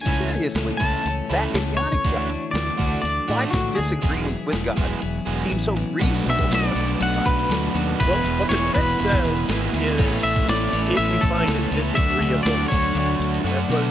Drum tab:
CC |----------------|----------------|----------------|x---------------|
HH |x-x-x-x-x-x-x-x-|x-x-x-x-x-x-x-x-|x-x-x-x-x-x-x-x-|x-xxxxxxxxxxx-x-|
SD |----o-------o---|----o-------o---|----o-----------|----o-------o---|
BD |o-----o--------o|o-----o-----o---|o-----o---------|o--o------o-----|

CC |----------------|x---------------|----------------|
HH |xxxxx-xxx-xxx-xx|--xxxxxxxxxxx-x-|xxxxx-xxx-xxx-xx|
SD |----o-------o---|----o-------o---|----o-----------|
BD |o-----o--o------|o--o------o-----|o-----o---------|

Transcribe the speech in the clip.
seriously that idiotic, Josh? Why does disagreeing with God seem so reasonable to us at the time? Well, what the text says is if you find it disagreeable. That's what